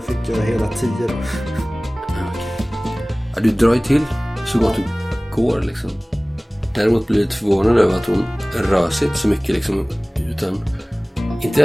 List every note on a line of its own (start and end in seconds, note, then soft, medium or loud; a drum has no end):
0.00 1.06 D4 medium
0.00 1.06 F4 medium
0.00 1.07 A#4 medium
0.08 0.42 A#1 loud
0.08 0.32 D5 medium
0.08 kick loud
0.08 muted conga soft
0.08 maracas medium
0.33 0.47 F3 medium
0.33 0.48 A#3 medium
0.33 0.47 D4 medium
0.33 0.58 C5 medium
0.33 cross-stick medium
0.33 closed hi-hat medium
0.33 muted conga soft
0.33 high conga medium
0.33 low agogo medium
0.33 maracas medium
0.47 0.80 G1 medium
0.47 0.63 A#3 medium
0.47 0.62 D4 medium
0.59 0.71 A#4 medium
0.59 kick medium
0.59 high conga medium
0.59 maracas medium
0.71 0.83 F4 medium
0.71 cross-stick medium
0.71 low agogo medium
0.82 0.94 G2 loud
0.82 0.99 F3 medium
0.82 1.00 A#3 medium
0.82 1.00 D4 medium
0.82 1.07 A#4 medium
0.82 closed hi-hat medium
0.82 maracas medium
1.08 1.42 C2 loud
1.08 1.24 G3 medium
1.08 1.24 C4 loud
1.08 2.08 D#4 medium
1.08 1.25 D#4 medium
1.08 2.08 G4 medium
1.08 3.07 C5 medium
1.08 1.33 D5 medium
1.08 kick medium
1.08 cross-stick medium
1.08 muted conga soft
1.08 low agogo medium
1.08 maracas medium
1.33 1.47 G3 medium
1.33 1.47 C4 medium
1.33 1.46 D#4 medium
1.33 1.58 C5 medium
1.33 closed hi-hat medium
1.33 high conga medium
1.33 maracas medium
1.45 1.79 D#2 medium
1.45 1.62 D#4 medium
1.45 cross-stick medium
1.45 low agogo medium
1.50 1.63 C4 soft
1.58 1.83 A#4 medium
1.58 kick medium
1.58 muted conga soft
1.58 high conga medium
1.58 maracas medium
1.72 1.88 C4 medium
1.72 1.87 D#4 medium
1.83 1.95 C2 loud
1.83 cross-stick medium
1.83 closed hi-hat soft
1.83 low agogo medium
1.83 maracas medium
1.97 2.21 A4 medium
2.08 2.31 F2 medium
2.08 2.25 C4 medium
2.08 3.09 F4 medium
2.08 2.25 F4 medium
2.08 3.08 A4 medium
2.08 2.26 A4 medium
2.08 kick loud
2.08 muted conga soft
2.08 low conga medium
2.08 maracas loud
2.22 2.34 A#4 medium
2.33 2.56 F1 medium
2.33 2.48 C4 medium
2.33 2.48 F4 medium
2.33 2.58 C5 medium
2.33 cross-stick medium
2.33 closed hi-hat soft
2.33 muted conga soft
2.33 low agogo medium
2.33 maracas medium
2.37 2.46 A4 medium
2.47 2.63 F4 medium
2.47 2.62 A4 medium
2.58 2.82 G1 medium
2.58 kick medium
2.58 snare soft
2.58 high conga medium
2.58 maracas loud
2.72 2.96 A4 medium
2.72 snare medium
2.72 low agogo medium
2.84 3.07 A1 medium
2.84 3.00 C4 medium
2.84 3.00 F4 medium
2.84 3.01 A4 medium
2.84 snare medium
2.84 maracas medium
2.97 3.09 C5 medium
2.97 floor tom medium
3.09 3.32 A#1 medium
3.09 kick medium
3.09 cross-stick medium
3.09 crash medium
3.34 closed hi-hat medium
3.47 3.80 G1 medium
3.47 cross-stick medium
3.47 closed hi-hat soft
3.60 3.84 A#3 medium
3.60 3.84 D4 medium
3.60 kick medium
3.60 closed hi-hat soft
3.85 3.97 A#1 medium
3.85 4.36 D4 medium
3.85 4.37 F4 medium
3.85 cross-stick medium
3.85 closed hi-hat soft
3.99 closed hi-hat medium
4.11 4.44 A#1 medium
4.11 kick medium
4.11 closed hi-hat soft
4.36 4.61 D#4 medium
4.36 4.61 G4 medium
4.36 cross-stick medium
4.36 closed hi-hat soft
4.48 4.81 G1 medium
4.48 closed hi-hat soft
4.60 4.84 F4 medium
4.60 4.84 A4 loud
4.60 kick medium
4.60 closed hi-hat soft
4.74 cross-stick medium
4.86 5.08 F2 medium
4.86 5.37 G4 medium
4.86 5.36 A#4 medium
4.86 closed hi-hat medium
5.00 closed hi-hat soft
5.12 5.45 G1 medium
5.12 kick medium
5.12 cross-stick medium
5.12 closed hi-hat soft
5.37 closed hi-hat soft
5.49 5.82 A#1 medium
5.49 cross-stick medium
5.49 closed hi-hat soft
5.62 kick medium
5.62 closed hi-hat soft
5.87 5.98 G1 medium
5.87 cross-stick medium
5.87 closed hi-hat soft
6.01 closed hi-hat soft
6.13 6.35 D2 loud
6.13 kick medium
6.13 closed hi-hat soft
6.38 cross-stick medium
6.38 closed hi-hat soft
6.50 6.72 G1 medium
6.50 closed hi-hat medium
6.63 kick medium
6.63 closed hi-hat soft
6.76 cross-stick medium
6.88 6.99 G1 medium
6.88 closed hi-hat soft
7.01 closed hi-hat soft
7.13 7.35 B1 medium
7.13 kick medium
7.13 cross-stick medium
7.13 closed hi-hat soft
7.39 closed hi-hat soft
7.51 7.85 F1 medium
7.51 cross-stick medium
7.51 closed hi-hat soft
7.63 7.87 B3 medium
7.63 7.87 D4 medium
7.63 kick medium
7.63 closed hi-hat soft
7.88 8.00 B1 medium
7.88 8.36 D4 medium
7.88 8.36 F4 medium
7.88 cross-stick medium
7.88 closed hi-hat soft
8.02 closed hi-hat soft
8.14 8.47 B1 loud
8.14 kick medium
8.14 closed hi-hat soft
8.37 8.62 D#4 medium
8.37 8.61 G4 medium
8.37 cross-stick medium
8.37 closed hi-hat soft
8.52 8.85 F1 medium
8.52 closed hi-hat medium
8.62 8.76 D4 medium
8.62 8.74 G4 loud
8.62 kick medium
8.62 closed hi-hat medium
8.77 cross-stick medium
8.87 9.12 D2 medium
8.87 9.36 G4 medium
8.87 9.35 A#4 medium
8.87 closed hi-hat medium
9.03 closed hi-hat soft
9.15 9.48 C2 loud
9.15 kick medium
9.15 cross-stick medium
9.15 closed hi-hat soft
9.40 closed hi-hat soft
9.52 9.86 C2 medium
9.52 cross-stick medium
9.52 closed hi-hat soft
9.65 kick medium
9.65 closed hi-hat soft
9.90 10.02 A1 medium
9.90 cross-stick medium
9.90 closed hi-hat soft
10.03 closed hi-hat soft
10.16 10.38 D#2 loud
10.16 kick medium
10.16 closed hi-hat soft
10.41 cross-stick medium
10.41 closed hi-hat soft
10.54 10.76 A1 medium
10.54 closed hi-hat soft
10.67 kick medium
10.67 closed hi-hat soft
10.79 cross-stick medium
10.91 11.03 A1 medium
10.91 closed hi-hat soft
11.04 closed hi-hat soft
11.16 11.39 A#1 medium
11.16 11.32 F3 medium
11.16 11.33 A#3 medium
11.16 11.33 D4 medium
11.16 kick medium
11.16 cross-stick medium
11.16 closed hi-hat soft
11.16 muted conga soft
11.16 low agogo medium
11.16 maracas soft
11.30 11.54 F4 medium
11.42 11.55 F3 medium
11.42 11.55 A#3 medium
11.42 11.53 D4 medium
11.42 closed hi-hat soft
11.42 maracas medium
11.54 11.60 G1 medium
11.54 11.60 A#3 soft
11.54 11.60 D4 soft
11.54 11.60 A4 medium
11.54 cross-stick medium
11.54 closed hi-hat soft
11.54 low agogo medium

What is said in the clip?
fick jag hela 10 då. Okej. ja, du drar ju till så gott du går liksom. Däremot blir du lite förvånad över att hon rör sig inte så mycket liksom. Utan, inte